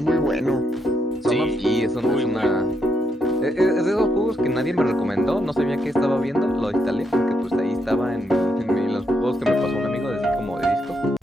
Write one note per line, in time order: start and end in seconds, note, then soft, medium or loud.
0.07 0.33 B3 medium
0.07 0.33 D#4 medium
0.07 0.34 F#4 medium
0.46 0.72 B3 medium
0.46 0.73 D#4 soft
0.46 0.73 F#4 medium
0.85 1.11 B3 soft
0.85 1.12 D#4 soft
0.85 1.12 F#4 soft
1.25 1.51 B3 medium
1.25 1.51 D#4 medium
1.25 1.51 F#4 medium
1.64 1.90 B3 soft
1.64 1.90 D#4 medium
1.64 1.91 F#4 medium
2.03 2.29 B3 medium
2.03 2.30 D#4 soft
2.03 2.30 F#4 medium
2.43 2.69 B3 medium
2.43 2.69 D#4 medium
2.43 2.69 F#4 medium
2.82 3.08 B3 medium
2.82 3.08 D#4 medium
2.82 3.08 F#4 medium
3.21 3.47 B3 medium
3.21 3.47 D#4 soft
3.21 3.47 F#4 medium
3.59 3.86 B3 medium
3.59 3.86 D#4 medium
3.59 3.86 F#4 medium
3.98 4.25 B3 medium
3.98 4.25 D#4 medium
3.98 4.25 F#4 medium
4.38 4.64 B3 soft
4.38 4.64 D#4 medium
4.38 4.65 F#4 medium
4.77 5.04 A#3 medium
4.77 5.04 C#4 medium
4.77 5.04 F#4 medium
5.17 5.43 A#3 soft
5.17 5.43 C#4 medium
5.17 5.43 F#4 medium
5.56 5.82 A#3 medium
5.56 5.82 C#4 soft
5.56 5.82 F#4 medium
5.95 6.21 A#3 medium
5.95 6.21 C#4 medium
5.95 6.21 F#4 medium
6.35 6.60 A#3 medium
6.35 6.61 C#4 medium
6.35 6.61 F#4 medium
6.74 6.99 A#3 medium
6.74 7.00 C#4 medium
6.74 7.00 F#4 medium
7.13 7.38 A#3 medium
7.13 7.39 C#4 medium
7.13 7.39 F#4 medium
7.51 7.77 A#3 medium
7.51 7.78 C#4 soft
7.51 7.78 F#4 medium
7.90 8.16 A#3 soft
7.90 8.16 C#4 medium
7.90 8.17 F#4 medium
8.30 8.56 A#3 medium
8.30 8.56 C#4 medium
8.30 8.56 F#4 medium
8.30 9.50 C#5 medium
8.69 8.95 A#3 medium
8.69 8.95 C#4 medium
8.69 8.95 F#4 medium
9.08 9.34 A#3 medium
9.08 9.34 C#4 soft
9.08 9.34 F#4 medium
9.46 11.01 C#3 medium
9.46 11.02 G#3 medium
9.46 11.03 F4 medium
9.46 10.27 D#5 loud
10.24 10.62 F5 medium
10.63 11.17 F5 loud
11.03 11.17 C#3 soft
11.03 11.17 G#3 soft
11.03 11.17 F4 medium